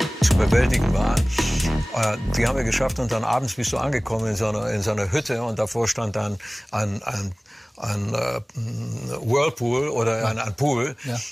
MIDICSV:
0, 0, Header, 1, 3, 480
1, 0, Start_track
1, 0, Tempo, 431655
1, 580, Time_signature, 4, 2, 24, 8
1, 10165, End_track
2, 0, Start_track
2, 0, Title_t, "Wobble bass"
2, 0, Program_c, 0, 39
2, 340, Note_on_c, 0, 29, 100
2, 564, Note_off_c, 0, 29, 0
2, 580, Note_on_c, 0, 29, 101
2, 1287, Note_off_c, 0, 29, 0
2, 1540, Note_on_c, 0, 27, 88
2, 2007, Note_off_c, 0, 27, 0
2, 2501, Note_on_c, 0, 29, 99
2, 3208, Note_off_c, 0, 29, 0
2, 4180, Note_on_c, 0, 36, 96
2, 4404, Note_off_c, 0, 36, 0
2, 4420, Note_on_c, 0, 29, 96
2, 5127, Note_off_c, 0, 29, 0
2, 5378, Note_on_c, 0, 27, 91
2, 5846, Note_off_c, 0, 27, 0
2, 6340, Note_on_c, 0, 29, 97
2, 7047, Note_off_c, 0, 29, 0
2, 8020, Note_on_c, 0, 36, 94
2, 8244, Note_off_c, 0, 36, 0
2, 10165, End_track
3, 0, Start_track
3, 0, Title_t, "Drums"
3, 4, Note_on_c, 9, 38, 38
3, 115, Note_off_c, 9, 38, 0
3, 240, Note_on_c, 9, 36, 63
3, 341, Note_off_c, 9, 36, 0
3, 341, Note_on_c, 9, 36, 106
3, 342, Note_on_c, 9, 42, 74
3, 452, Note_off_c, 9, 36, 0
3, 454, Note_off_c, 9, 42, 0
3, 580, Note_on_c, 9, 36, 116
3, 691, Note_off_c, 9, 36, 0
3, 821, Note_on_c, 9, 42, 71
3, 932, Note_off_c, 9, 42, 0
3, 1300, Note_on_c, 9, 36, 58
3, 1301, Note_on_c, 9, 42, 71
3, 1411, Note_off_c, 9, 36, 0
3, 1413, Note_off_c, 9, 42, 0
3, 1539, Note_on_c, 9, 38, 124
3, 1650, Note_off_c, 9, 38, 0
3, 1778, Note_on_c, 9, 42, 73
3, 1890, Note_off_c, 9, 42, 0
3, 2258, Note_on_c, 9, 42, 71
3, 2370, Note_off_c, 9, 42, 0
3, 2740, Note_on_c, 9, 42, 72
3, 2851, Note_off_c, 9, 42, 0
3, 3220, Note_on_c, 9, 36, 56
3, 3220, Note_on_c, 9, 42, 70
3, 3332, Note_off_c, 9, 36, 0
3, 3332, Note_off_c, 9, 42, 0
3, 3460, Note_on_c, 9, 38, 116
3, 3571, Note_off_c, 9, 38, 0
3, 3701, Note_on_c, 9, 42, 74
3, 3812, Note_off_c, 9, 42, 0
3, 4080, Note_on_c, 9, 36, 58
3, 4181, Note_off_c, 9, 36, 0
3, 4181, Note_on_c, 9, 36, 91
3, 4182, Note_on_c, 9, 42, 70
3, 4292, Note_off_c, 9, 36, 0
3, 4294, Note_off_c, 9, 42, 0
3, 4421, Note_on_c, 9, 36, 112
3, 4532, Note_off_c, 9, 36, 0
3, 4662, Note_on_c, 9, 42, 74
3, 4773, Note_off_c, 9, 42, 0
3, 5140, Note_on_c, 9, 36, 55
3, 5140, Note_on_c, 9, 42, 78
3, 5251, Note_off_c, 9, 36, 0
3, 5251, Note_off_c, 9, 42, 0
3, 5378, Note_on_c, 9, 38, 116
3, 5489, Note_off_c, 9, 38, 0
3, 5620, Note_on_c, 9, 42, 75
3, 5731, Note_off_c, 9, 42, 0
3, 6102, Note_on_c, 9, 42, 70
3, 6213, Note_off_c, 9, 42, 0
3, 6582, Note_on_c, 9, 42, 77
3, 6693, Note_off_c, 9, 42, 0
3, 7059, Note_on_c, 9, 36, 60
3, 7061, Note_on_c, 9, 42, 78
3, 7171, Note_off_c, 9, 36, 0
3, 7173, Note_off_c, 9, 42, 0
3, 7301, Note_on_c, 9, 38, 117
3, 7412, Note_off_c, 9, 38, 0
3, 7542, Note_on_c, 9, 42, 76
3, 7653, Note_off_c, 9, 42, 0
3, 7682, Note_on_c, 9, 38, 34
3, 7682, Note_on_c, 9, 42, 36
3, 7794, Note_off_c, 9, 38, 0
3, 7794, Note_off_c, 9, 42, 0
3, 7919, Note_on_c, 9, 36, 60
3, 8020, Note_off_c, 9, 36, 0
3, 8020, Note_on_c, 9, 36, 95
3, 8023, Note_on_c, 9, 42, 73
3, 8131, Note_off_c, 9, 36, 0
3, 8134, Note_off_c, 9, 42, 0
3, 10165, End_track
0, 0, End_of_file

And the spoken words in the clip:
zu bewältigen waren. Äh, die haben wir geschafft und dann abends bist du angekommen in so einer, in so einer Hütte und davor stand dann ein, ein, ein äh, Whirlpool oder ein, ein Pool Ja.